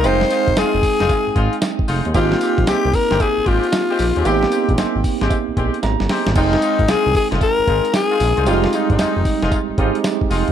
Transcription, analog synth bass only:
X:1
M:4/4
L:1/16
Q:"Swing 16ths" 1/4=114
K:Fm
V:1 name="Analog synth bass" clef=bass
F,,,2 z A,,, F,,, F,,, z F,,, z A,,, A,,, z3 F,,, E,, | A,,,2 z B,,, C,, C,, z G,,, z A,,, A,,, z3 B,,, E,, | A,,,2 z B,,, A,,, A,,, z A,,, z B,,, B,,, z A,,, G,,, z A,,, | F,,,2 z A,,, C,, C,, z F,,, z A,,, A,,, z3 B,,, C,, |
F,,,2 z A,,, F,,, F,,, z F,,, z A,,, A,,, z3 F,,, E,, |]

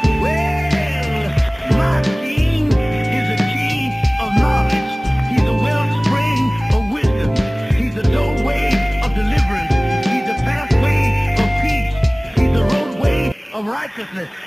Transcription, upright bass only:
X:1
M:4/4
L:1/16
Q:"Swing 16ths" 1/4=90
K:Gdor
V:1 name="Upright bass" clef=bass
D,,8 z2 C,,2 z2 ^G,,,2 | A,,,8 z2 =B,,,2 z2 C,, z | A,,,8 z2 G,,, A,,, A,,2 A,,,2 | G,,,8 z2 A,,,2 z2 B,,, z |
G,,,8 z2 F,,,2 z2 C,,2 |]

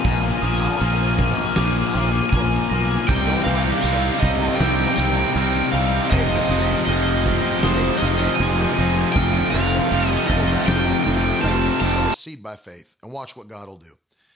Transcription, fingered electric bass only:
X:1
M:4/4
L:1/8
Q:1/4=79
K:Fdor
V:1 name="Fingered electric bass" clef=bass
B,,, B,,, B,,,2 B,,, B,,, B,,, =B,,, | C,, C,, C,, C,, C,, C,, C,, C,, | F,,, F,,, F,,,2 F,,, F,,, F,,, F,,, | F,,, F,,, F,,, F,,, F,,, F,,, F,,, F,,, |]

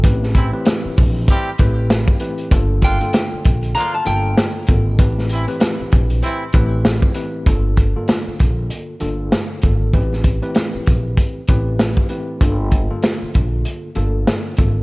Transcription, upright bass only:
X:1
M:4/4
L:1/16
Q:"Swing 16ths" 1/4=97
K:Gdor
V:1 name="Upright bass" clef=bass
A,,,3 z3 B,,,2 z2 A,,,3 z3 | G,,,3 z3 B,,,2 z2 G,,,2 z2 _A,,,2 | A,,,3 z3 B,,,2 z2 A,,,3 z3 | G,,,3 z3 B,,,2 z2 G,,,2 z2 _A,,,2 |
A,,,3 z3 B,,,2 z2 A,,,3 z3 | G,,,3 z3 B,,,2 z2 G,,,2 z2 _A,,,2 |]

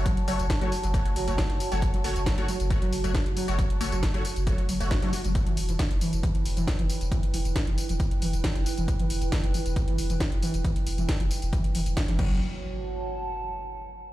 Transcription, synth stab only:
X:1
M:4/4
L:1/16
Q:1/4=136
K:F#phr
V:1 name="Synth stab"
z2 [A,Fc] z2 [A,Fc] z2 [A,Fc] z2 [A,Fc] z3 [A,Fc] | z2 [A,Fc] z2 [A,Fc] z2 [A,Fc] z2 [A,Fc] z3 [A,Fc] | z2 [A,Fc] z2 [A,Fc] z2 [A,Fc] z2 [A,Fc] z [A,Fc] z2 | z16 |
z16 | z16 | z16 | z16 |]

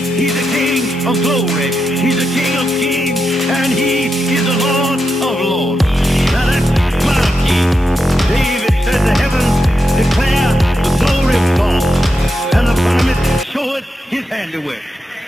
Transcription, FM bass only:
X:1
M:4/4
L:1/16
Q:"Swing 16ths" 1/4=125
K:Fm
V:1 name="FM bass" clef=bass
z16 | z16 | z16 | F,,,4 E,,,4 F,, F,,,2 F,,,3 F,,2- |
F,,2 F,,,2 E,,,2 z4 G,,,3 F,,,3 | F,,,4 E,,,4 F,, F,,,2 F,,,3 F,,2- | F,,2 F,,,2 E,,,2 z2 F,,,2 F,,3 E,,,2 z |]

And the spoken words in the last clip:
He's a king of glory. He's a king of kings, and he is the Lord of lords. Now that's my king. David said the heavens declare the glory of God, and the firmament showeth his handiwork.